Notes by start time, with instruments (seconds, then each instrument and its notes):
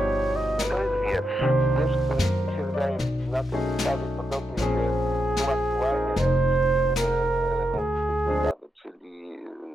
Already playing: upright bass G1, grand piano B2 F3 G3 D#4 G4, flugelhorn C#5
0.36 flugelhorn D#5
0.59 flugelhorn A#4 B4, snare, hi-hat pedal
1.13 upright bass G2
1.17 flugelhorn C5
1.39 upright bass C2, grand piano D#3 A#3 C4 D4 G4, brush sweep
2.18 upright bass F#2, grand piano A#4, snare, hi-hat pedal
2.48 grand piano C5
2.74 grand piano D5
2.99 upright bass B1, brush sweep, snare
3.52 grand piano F#3 A3 C#4 D#4 G#4
3.79 snare, hi-hat pedal
4.31 snare
4.57 upright bass A#1, grand piano F3 A#3 C4 C#4, flugelhorn G#4, brush sweep, snare
4.62 grand piano G#4
5.37 snare, hi-hat pedal
5.90 grand piano C4 D#4 A#4
6.16 upright bass F1, flugelhorn C5, brush sweep, snare
6.96 flugelhorn A#4, snare, hi-hat pedal
7.74 upright bass D2, brush sweep
7.78 flugelhorn G#4
8.26 grand piano F3 G#3 C4 D4
8.30 grand piano G#4